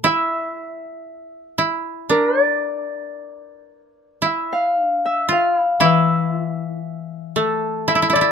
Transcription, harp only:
Already playing: A4
0.06 E5
2.11 A#4
2.44 D5
4.26 E5
4.53 F5
5.06 E5
5.32 F5
5.85 E5
7.36 A4
7.88 E5
8.13 D5

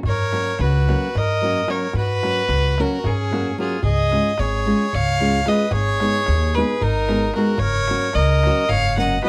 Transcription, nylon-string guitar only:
0.32 F#3 A#3 C#4 F#4
0.88 F#3 A#3 C#4 F#4
1.42 F#3 A#3 C#4 F#4
1.67 F#3 A#3 C#4 F#4
2.23 F#3 A#3 C#4 F#4
2.79 F#3 A#3 C#4 F#4
3.31 F#3 A#3 C#4 F#4
3.58 F#3 A#3 C#4 F#4
4.11 G#3 C#4 F4 G#4
4.66 G#3 C#4 F4 G#4
5.20 G#3 C#4 F4 G#4
5.46 G#3 C#4 F4 G#4
6.00 G#3 B3 D#4 G#4
6.56 G#3 B3 D#4 G#4
7.08 G#3 B3 D#4 G#4
7.36 G#3 B3 D#4 G#4
7.89 F#3 A#3 C#4 F#4
8.45 F#3 A#3 C#4 F#4
8.97 F#3 A#3 C#4 F#4
9.23 F#3 A#3 C#4 F#4

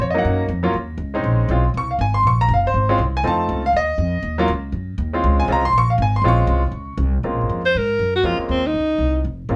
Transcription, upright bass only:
0.00 F2
0.25 F#2
0.48 F2
0.73 D#2
0.98 C#2
1.23 A#1
1.48 B1
1.74 C2
1.99 G#1
2.23 A#1
2.48 F#1
2.74 G#1
2.98 C2
3.23 F2
3.49 C#2
3.73 D#2
3.98 F2
4.22 D#2
4.48 C#2
4.72 F#2
4.98 D#2
5.24 C#2
5.48 C2
5.73 A#1
5.98 G#1
6.22 A#1
6.47 C2
6.71 C#2
6.97 C2
7.23 C#2
7.33 A#1
7.41 G#1
7.49 F2
7.75 G#2
7.99 F#2
8.23 F2
8.38 muted upright bass stroke
8.49 D#2
8.74 C#2
8.98 C2
9.24 F1
9.49 G#1

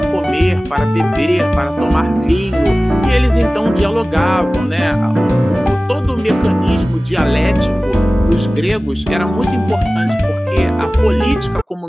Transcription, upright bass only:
0.03 E2
0.40 F#2
0.64 muted upright bass stroke
0.78 A2
1.15 G2
1.53 E2
1.90 D2
2.28 C2
2.66 A1
3.04 C2
3.41 D2
3.79 E2
4.16 F#2
4.40 muted upright bass stroke
4.54 G2
4.91 A2
5.29 B2
5.42 G2
5.54 F#2
5.67 G2
6.04 E2
6.42 F#2
6.80 B1
7.18 B1
7.56 G1
7.94 F1
8.31 A1
8.69 D2
9.06 E2
9.44 F#2
9.81 A2
10.19 G2
10.57 E2
10.94 D2
11.31 C2
11.43 A1
11.55 G1

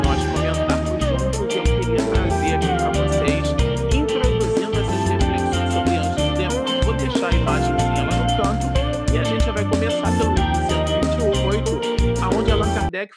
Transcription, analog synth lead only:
0.05 G5
0.36 D#5
1.01 C5
1.33 A#4
1.96 A4
2.30 G5
2.62 F5
2.95 D5
3.59 A#4
3.92 A4
4.88 A5
5.20 G5
5.53 F5
6.17 D5
6.49 C5
7.15 A#4
7.46 F5
8.75 D5
10.04 A5
10.37 G5
10.69 D#5
11.33 C5
11.66 A#4
12.63 G5

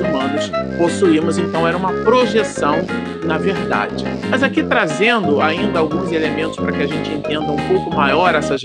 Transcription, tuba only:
Already playing: C2
0.20 G#2
0.54 C2
0.88 G2
1.22 G2
1.55 E2
1.89 C#2
2.22 G#1
2.56 G#1
2.90 F2
3.23 F2
3.56 C2
3.90 C2
4.24 G#2
4.57 F2
5.24 G#2
5.57 C2
5.91 C#2
6.09 G#1
6.59 F2
6.92 G#1
7.25 G#1
7.42 D#2
7.92 C2
8.26 D#2

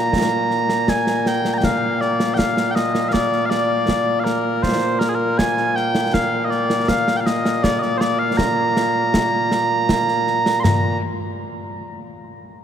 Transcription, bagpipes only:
Already playing: A#2 A#3 A#5
0.89 G#5
1.27 G5
1.54 A#5
1.58 G5
1.65 F5
2.01 D5
2.34 F5 G5
2.71 G5
2.75 D#5
3.09 D5 F5
3.46 F5
3.50 D5
4.20 F5
4.24 A#4
4.63 C5
4.99 A#4
5.09 G#4
5.15 A#4
5.38 G#5
5.76 G5
6.14 F5
6.45 D#5
6.50 D5
6.89 F5
7.17 F5 G5
7.26 D#5
7.63 D5
7.79 D5 D#5
7.97 C5 D5
8.19 F5
8.37 A#5
10.60 A#5 C6

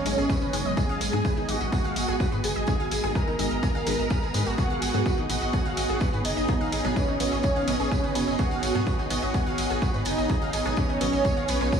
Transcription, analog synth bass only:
0.06 G#1
0.18 G#1
0.42 F#1
0.53 F#1
0.65 F#1
0.89 G#1
1.01 G#1
1.13 G#2
1.37 G#1
1.49 G#1
1.61 G#1
1.84 G#1
1.96 G#1
2.08 G#1
2.32 G#2
2.44 F#1
2.56 G#1
2.80 G#1
2.91 G#1
3.04 G#1
3.27 G#1
3.39 G#1
3.51 G#1
3.75 G#1
3.87 G#1
3.99 G#1
4.23 G#1
4.34 G#2
4.46 G#1
4.70 G#1
4.82 G#1
4.94 G#2
5.18 G#1
5.30 G#1
5.42 G#1
5.66 G#1
5.77 G#1
5.89 G#1
6.13 G#2
6.25 F#1
6.37 G#1
6.61 G#1
6.72 G#1
6.85 G#1
7.08 G#1
7.20 G#1
7.32 G#1
7.56 G#1
7.68 G#1
7.80 G#1
8.04 F#1
8.15 F#1
8.27 F#1
8.51 G#1
8.63 G#1
8.75 G#2
8.99 G#1
9.11 G#1
9.23 G#1
9.46 G#1
9.58 G#1
9.70 G#1
9.94 G#2
10.06 F#1
10.18 G#1
10.42 G#1
10.53 G#1
10.65 G#1
10.89 G#1
11.01 G#1
11.13 G#1
11.37 G#1
11.49 A#1
11.61 A#1

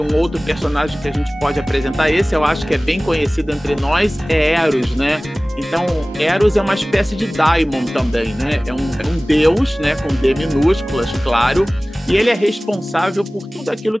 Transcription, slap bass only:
0.10 F#2
0.36 F#1
0.50 F#1
0.88 F#1
1.03 F#1
1.15 F#2
1.41 F#1
1.55 F#1
1.67 F#2
1.94 F#1
2.08 F#1
2.20 F#2
2.46 F#1
2.61 F#1
2.73 F#2
2.99 F#1
3.13 F#1
3.26 F#2
3.52 F#1
3.66 F#1
3.78 F#2
4.04 F#1
4.19 F#1
4.31 C#2
4.57 C#3
4.71 C#3
4.84 C#2
5.10 C#3
5.24 C#3
5.36 C#2
5.62 C#3
5.76 C#3
5.89 C#2
6.15 C#3
6.29 C#3
6.41 C#2
6.67 C#3
6.81 C#3
6.94 C#2
7.20 C#3
7.34 C#3
7.47 C#2
7.73 C#3
7.87 C#3
7.99 C#2
8.25 F#1
8.40 F#1
8.51 F#2
8.78 F#1
8.92 F#1
9.04 F#2
9.30 F#1
9.45 F#1
9.57 F#2
9.83 F#1
9.98 F#1
10.10 F#2
10.36 F#1
10.51 F#1
10.62 F#2
10.89 F#1
11.03 F#1
11.15 F#2
11.42 F#1
11.56 F#1
11.68 F#2
11.95 F#1
12.08 F#1

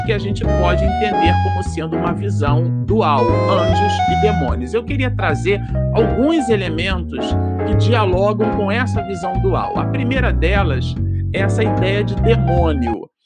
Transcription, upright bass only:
0.04 B1
0.17 A1
0.31 F#1
0.43 C#2
0.84 D#2
1.12 muted upright bass stroke
1.25 F#2
1.66 E2
2.06 G#2
2.47 B2
2.88 A2
3.28 G#2
3.68 F#2
4.08 E2
4.48 D#2
4.88 G#1
5.30 A#1
5.68 C2
6.10 D#2
6.50 B1
6.64 A1
6.77 F#1
6.90 D#2
7.31 F#2
7.72 G#2
8.12 A#2
8.52 G2
8.94 F2
9.21 muted upright bass stroke
9.35 A#1
9.62 muted upright bass stroke
9.75 A1
10.16 B1
10.56 E1
10.96 F#1
11.36 G#1
11.77 A#1
12.17 C2
12.57 D#2

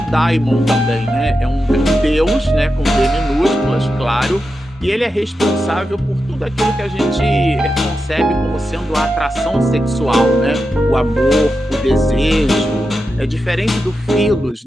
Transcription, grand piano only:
Already playing: G#5
0.50 G#3 C4 C#4 F4
0.69 G5
1.08 F5
1.69 G#3 C4 C#4 F4
1.87 D#5
2.27 D#5
2.46 D#5
2.88 F5
3.43 G#3 C4 D#4 G4
5.40 G#3 C4 D#4 G4
6.61 G#5
6.99 G#3 C4 D#4 F4
7.19 F5
7.59 G5
8.17 G#3 C4 D#4 F4 G#5
8.97 F5
9.37 E5
9.53 A#3 C4 E4 G4
10.08 B4
10.13 A#3 C4 E4 A#4 C5
10.76 A#4
11.16 C5
11.73 C#5
11.90 G#3 C4 D#4 G4 C5
12.49 G#3 C4 D#4 G4
14.08 G#3 C4 D#4 G#4

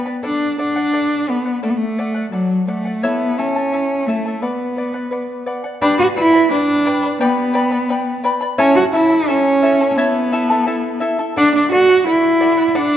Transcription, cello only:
0.25 D4
0.60 D4
1.29 B3
1.64 A3
1.71 B3
1.77 A3
2.33 F#3
2.69 A3
3.04 B3
3.39 C#4
4.07 A3
4.42 B3
5.82 D4
5.99 F#4
6.18 E4
6.52 D4
7.22 B3
8.59 C#4
8.76 F#4
8.94 E4
9.28 C#4
9.91 C#4
9.97 B3
11.38 D4
11.55 D4
11.72 F#4
12.07 E4
12.68 E4
12.76 D4

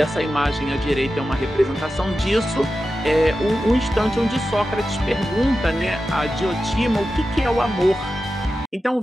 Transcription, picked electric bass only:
0.03 A1
0.25 A1
0.46 A1
0.68 A1
0.89 A1
1.11 A2
1.33 G1
1.54 G1
1.75 G1
1.98 G1
2.19 A1
2.40 A1
2.62 A1
2.84 A1
3.06 A1
3.27 A1
3.48 E1
3.70 A1
3.92 G1
4.36 G1
4.57 G1
4.78 G1
5.00 D2
5.22 G1
5.44 B1
5.65 A1
5.87 A1
6.09 A1
6.30 A1
6.52 A1
6.73 A1
6.95 E1
7.16 A1
7.38 G1
7.80 G1
8.02 G1
8.24 G1
8.45 D2

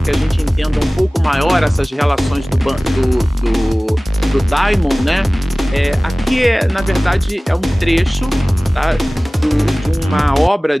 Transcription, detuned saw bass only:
Already playing: F#1
0.13 F#1
1.33 G#1
1.67 F#1
2.18 F#1
2.52 F#1
2.86 F#1
3.45 F1
4.05 G#1
4.40 F#1
4.57 E1
5.08 F#1
5.25 F#1
5.59 F#1
6.78 G#1
7.12 F#1
7.63 F#1
7.98 F#1
8.32 F#1
9.51 G#1
9.85 F#1
10.02 F#2
10.19 F#1
10.36 C#2

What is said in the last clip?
que a gente entenda um pouco maior essas relações do, do, do, do Daimon, né? É, aqui, é, na verdade, é um trecho tá, do, de uma obra